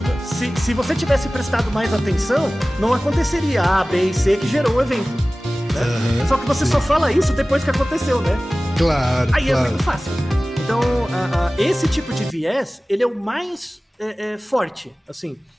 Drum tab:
CC |----------------|----------------|----------------|x---------------|
HH |xooxxxoxxxoxxxox|xxoxxxoxxooxxxox|xooxxxoxxxoxxxox|xxoxxxoxxxoxxxox|
CP |----x-x-----x---|----x-------x---|----x-x-----x---|----x-------x---|
SD |----o-------o---|----o-------o---|----o-------o---|----o-------o---|
T1 |--o----o-----o-o|--o-------------|--o----o----oo--|--o-------------|
T2 |----------------|----------------|---------------o|----------------|
BD |o---o---o---o---|o---o---o---o---|o---o---o---o---|o---o---o---o---|

CC |----------------|----------------|
HH |xooxxxoxxxoxxxox|xxoxxxoxxxoxxxox|
CP |----x-------x---|----x-------x---|
SD |----o-------o---|----o-------o---|
T1 |--o----o-----o-o|--o-------------|
T2 |----------------|----------------|
BD |o---o---o---o---|o---o---o---o---|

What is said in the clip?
se, se você tivesse prestado mais atenção, não aconteceria A, B e C que gerou o evento. Né? Uhum, só que você sim. só fala isso depois que aconteceu, né? Claro. Aí é claro. é muito fácil. Então, a, a, esse tipo de viés, ele é o mais é, é, forte, assim.